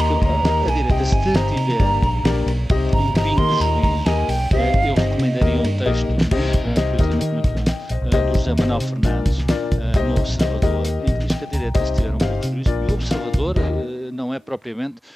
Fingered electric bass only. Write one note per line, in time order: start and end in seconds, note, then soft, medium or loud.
0.00 0.15 D#2 medium
0.21 0.39 D2 medium
0.43 0.61 D#2 loud
0.66 0.83 B1 loud
0.90 1.07 C2 loud
1.12 1.29 G1 medium
1.34 1.51 G1 loud
1.56 1.74 C3 loud
1.80 1.97 G1 loud
2.02 2.20 A#1 loud
2.24 2.41 A#1 loud
2.46 2.64 B1 loud
2.70 2.87 C2 loud
2.93 3.10 G1 loud
3.14 3.32 G1 loud
3.38 3.55 D#3 medium
3.60 3.77 D#2 medium
3.83 4.00 D2 medium
4.06 4.23 D#2 loud
4.28 4.46 B1 medium
4.51 4.68 C2 loud
4.74 4.91 G1 medium
4.96 5.13 G1 loud
5.18 5.36 C3 loud
5.41 5.58 D#2 loud
5.63 5.81 G2 medium
5.86 6.04 A#1 medium
6.09 6.26 B1 loud
6.32 6.58 C2 loud
6.65 6.74 A#1 medium
6.77 6.94 C2 loud
6.99 7.16 D#2 medium
7.22 7.39 D#3 loud
7.44 7.71 A#1 loud
7.90 7.99 A#1 medium
8.02 8.10 B1 medium
8.12 8.38 C2 loud
8.47 8.55 D#2 medium
8.58 8.75 G1 loud
8.80 8.98 C3 loud
9.03 9.20 A#1 loud
9.26 9.52 C2 loud
9.71 9.80 A#1 loud
9.83 9.91 B1 medium
9.94 10.20 C2 loud
10.29 10.37 A#1 medium
10.39 10.56 C2 loud
10.62 10.97 D#2 medium
11.07 11.33 A#1 loud
11.53 11.61 D2 medium
11.64 11.72 B1 medium
11.76 12.02 C2 loud
12.08 12.17 C2 loud
12.21 12.38 G1 medium
12.44 12.61 C3 medium
12.66 12.84 A#1 loud
12.88 13.15 A#1 medium
13.34 13.43 C2 medium
13.46 13.54 D2 medium
13.56 13.78 D#2 medium